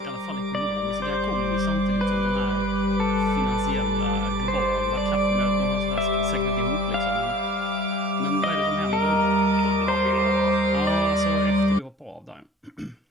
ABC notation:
X:1
M:4/4
L:1/16
Q:1/4=61
K:Gmix
V:1 name="Synth texture"
d'16- | d'16- | d'16 |]
V:2 name="Pedal steel guitar"
z2 d2 c4 B4 A3 z | z2 c2 d4 e4 f3 z | z2 _e2 _B4 c4 d3 z |]
V:3 name="Synth drone" clef=bass
G,16- | G,16- | G,16 |]
V:4 name="Sub bass" clef=bass
G,,,16- | G,,,16 | _E,,16 |]